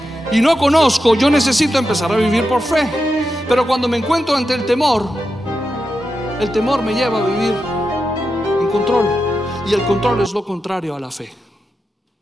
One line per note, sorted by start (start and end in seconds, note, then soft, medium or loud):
0.00 0.43 C2 medium
0.00 0.51 E3 medium
0.00 0.53 E4 medium
0.25 0.38 A#4 medium
0.25 0.38 C5 medium
0.25 0.38 G5 medium
0.52 0.96 F2 medium
0.79 0.91 G#4 medium
0.79 0.91 C5 medium
0.79 0.91 F5 medium
1.04 1.49 F2 medium
1.04 1.30 C4 medium
1.04 1.30 C5 medium
1.31 1.59 G#3 medium
1.31 1.44 G#4 medium
1.31 1.58 G#4 medium
1.31 1.44 D5 medium
1.31 1.44 F5 medium
1.58 2.03 G2 medium
1.58 1.85 G3 medium
1.58 1.85 G4 medium
1.85 2.12 F3 medium
1.85 2.12 F4 medium
1.85 1.98 G4 medium
1.85 1.97 B4 medium
1.85 1.97 D5 medium
2.10 2.56 F2 medium
2.10 2.39 F4 medium
2.10 2.38 F5 medium
2.37 2.65 D#4 medium
2.37 2.51 G4 medium
2.37 2.51 B4 medium
2.37 2.50 D5 medium
2.37 2.45 D#5 medium
2.65 3.10 D#2 medium
2.65 2.92 D4 medium
2.65 2.91 D5 medium
2.92 3.19 D#4 medium
2.92 3.05 G4 medium
2.92 3.04 C5 medium
2.92 3.05 C5 medium
2.92 3.19 D#5 medium
3.18 3.64 F2 medium
3.18 3.47 D4 medium
3.18 3.47 D5 medium
3.47 3.74 C4 medium
3.47 3.60 G#4 medium
3.47 3.75 C5 medium
3.47 3.60 C5 medium
3.47 3.59 D5 soft
3.74 4.21 F#2 medium
3.74 4.02 B3 medium
3.74 4.02 B4 soft
4.02 4.10 A3 medium
4.02 4.15 A4 soft
4.02 4.31 A4 medium
4.02 4.15 C5 soft
4.02 4.15 D5 medium
4.30 4.37 G2 soft
4.30 4.79 G2 soft
4.30 4.87 B3 medium
4.30 4.89 B4 soft
4.38 4.46 G2 soft
4.47 4.53 G2 soft
4.54 4.61 G2 soft
4.54 4.73 D5 soft
4.59 4.69 G2 soft
4.59 4.73 G4 soft
4.59 4.73 B4 soft
4.70 4.77 G2 soft
4.78 4.84 G2 soft
4.85 5.37 D2 soft
4.85 4.93 G2 soft
4.94 5.00 G2 soft
5.01 5.08 G2 medium
5.10 5.16 G2 medium
5.15 5.24 G2 medium
5.15 5.30 G4 soft
5.15 5.30 B4 soft
5.15 5.31 D5 soft
5.25 5.32 G2 medium
5.33 5.41 G2 medium
5.44 5.97 C2 medium
5.44 5.97 C3 soft
5.44 5.97 C3 medium
5.44 5.58 D#3 medium
5.44 5.71 C4 medium
5.44 5.58 C4 medium
5.44 5.58 G4 medium
5.44 5.59 C5 medium
5.44 5.54 C5 medium
5.44 6.03 D#5 medium
5.44 5.97 G5 soft
5.58 5.73 G3 soft
5.58 5.73 D#4 soft
5.62 5.75 D#5 soft
5.71 5.86 D#3 soft
5.71 6.01 A#3 medium
5.71 5.86 A#3 medium
5.71 5.86 G4 soft
5.71 6.01 A#4 medium
5.71 5.88 C5 soft
5.84 6.00 G3 soft
5.84 6.00 D#4 soft
5.84 6.01 D#5 soft
5.99 6.54 B1 medium
5.99 6.54 B2 medium
5.99 6.12 F3 soft
5.99 6.28 B3 medium
5.99 6.12 G4 soft
5.99 6.57 F5 medium
5.99 6.54 G5 medium
5.99 6.14 G5 soft
6.03 6.27 B3 medium
6.03 6.29 B4 medium
6.12 6.27 G3 soft
6.12 6.27 F4 soft
6.12 6.29 F5 soft
6.25 6.41 F3 soft
6.25 6.55 D4 medium
6.25 6.41 D4 medium
6.25 6.41 G4 soft
6.25 6.37 D5 medium
6.25 6.42 G5 medium
6.39 6.54 G3 soft
6.39 6.54 F4 soft
6.39 6.55 F5 soft
6.53 7.63 C2 medium
6.53 7.63 C3 medium
6.53 6.67 D#3 medium
6.53 7.08 D#4 medium
6.53 6.67 G4 soft
6.53 6.68 C5 medium
6.53 7.63 D#5 medium
6.53 7.08 D#5 medium
6.53 7.61 G5 medium
6.58 7.11 D#4 medium
6.66 6.81 G3 soft
6.66 6.81 D#4 medium
6.66 6.83 D#5 soft
6.81 6.95 D#3 soft
6.81 6.95 G4 soft
6.81 6.96 C5 soft
6.94 7.08 G3 soft
6.94 7.08 D#4 soft
6.94 7.10 D#5 soft
7.07 7.21 D#3 soft
7.07 7.35 F4 medium
7.07 7.37 F4 medium
7.07 7.21 G4 soft
7.07 7.22 C5 medium
7.07 7.36 F5 medium
7.20 7.35 G3 soft
7.20 7.35 D#4 soft
7.20 7.37 D#5 medium
7.33 7.49 D#3 soft
7.33 7.48 G4 soft
7.33 7.62 G4 medium
7.33 7.63 G4 medium
7.33 7.63 G5 medium
7.37 7.50 C5 medium
7.48 7.62 G3 soft
7.48 7.62 D#4 soft
7.48 7.64 D#5 soft
7.61 8.16 F1 medium
7.61 8.16 F2 medium
7.61 7.74 F3 medium
7.61 7.75 F4 medium
7.61 7.90 F4 medium
7.61 7.76 G#4 medium
7.61 8.16 C5 medium
7.61 7.70 F5 medium
7.61 8.17 G#5 medium
7.75 7.89 G#3 medium
7.75 7.89 G#4 medium
7.75 7.91 C5 soft
7.88 8.03 F3 soft
7.88 8.19 D#4 medium
7.88 8.17 D#4 medium
7.88 8.03 F4 soft
7.88 8.04 G#4 soft
7.88 7.99 D#5 medium
8.02 8.16 G#3 soft
8.02 8.16 G#4 soft
8.02 8.17 C5 soft
8.15 8.71 E1 medium
8.15 8.70 E2 medium
8.15 8.28 C4 soft
8.15 8.43 E4 medium
8.15 8.44 E4 medium
8.15 8.29 G4 soft
8.15 8.30 A#4 medium
8.15 8.70 C5 medium
8.15 8.25 E5 medium
8.15 8.72 G5 medium
8.28 8.43 A#3 medium
8.28 8.43 E4 medium
8.28 8.44 C5 medium
8.42 8.56 C4 soft
8.42 8.56 G4 soft
8.42 8.70 G4 medium
8.42 8.57 A#4 medium
8.42 8.52 G5 medium
8.55 8.69 A#3 soft
8.55 8.69 E4 medium
8.55 8.70 C5 soft
8.68 9.75 F1 medium
8.68 9.75 F2 medium
8.68 8.82 F3 medium
8.68 8.82 F4 medium
8.68 8.82 G#4 medium
8.68 9.51 G#4 medium
8.68 9.50 G#4 medium
8.68 9.78 C5 medium
8.68 9.48 F5 medium
8.68 9.50 G#5 medium
8.81 8.96 G#3 medium
8.81 8.96 G#4 medium
8.81 8.97 C5 medium
8.95 9.10 F3 medium
8.95 9.10 F4 medium
8.95 9.10 G#4 soft
9.09 9.24 G#3 medium
9.09 9.24 G#4 medium
9.09 9.24 C5 soft
9.23 9.36 F3 soft
9.23 9.36 F4 medium
9.23 9.36 G#4 medium
9.36 9.50 G#3 soft
9.36 9.51 G#4 medium
9.36 9.51 C5 medium
9.51 9.64 F3 soft
9.51 9.64 F4 medium
9.51 9.65 G#4 medium
9.64 9.77 G#3 medium
9.64 9.77 G#4 medium
9.64 9.79 C5 soft
9.76 10.26 A#1 medium
9.76 10.26 A#2 medium
9.76 9.88 C#4 medium
9.76 9.89 F4 medium
9.76 9.90 F4 medium
9.76 10.05 F4 medium
9.76 9.91 A#4 medium
9.76 10.26 C#5 medium
9.76 10.26 F5 medium
9.76 9.86 F5 medium
9.89 10.03 A#3 medium
9.89 10.01 C#4 medium
9.89 10.05 C#5 medium
10.02 10.15 C#4 medium
10.02 10.17 F4 medium
10.02 10.26 G4 medium
10.02 10.26 G4 loud
10.02 10.18 A#4 medium
10.02 10.12 G5 medium
10.16 10.26 A#3 medium
10.16 10.26 C#4 medium
10.16 10.26 C#5 medium